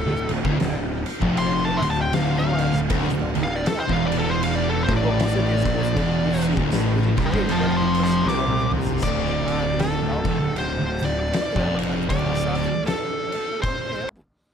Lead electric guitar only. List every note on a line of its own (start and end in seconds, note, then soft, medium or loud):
0.00 0.30 A4 loud
1.38 1.62 C6 loud
1.65 1.83 A5 medium
1.77 1.85 C6 medium
1.90 2.01 A5 medium
2.02 2.12 G5 loud
2.14 2.38 F5 medium
2.39 2.79 F5 loud
3.43 3.56 F5 medium
3.56 3.66 D5 loud
3.67 3.80 A4 medium
3.80 3.91 C5 medium
3.93 4.06 F5 medium
4.07 4.15 D5 loud
4.19 4.31 A4 loud
4.31 4.42 C5 medium
4.44 4.55 F5 loud
4.55 4.67 D5 medium
4.70 4.84 A4 medium
4.84 4.92 C5 medium
4.96 6.44 D5 loud
7.26 7.49 C5 medium
7.26 7.50 A5 medium
7.50 7.74 C5 medium
7.50 7.75 A5 medium
7.76 7.99 A5 medium
7.76 8.01 C6 loud
8.03 8.26 A5 medium
8.03 8.27 C6 medium
8.28 8.71 D6 loud
9.03 9.82 D5 loud
9.80 10.58 A4 medium
10.58 11.04 C5 medium
11.05 11.76 D5 medium
12.09 12.82 D5 loud
12.86 13.59 A4 medium
13.62 14.09 C5 medium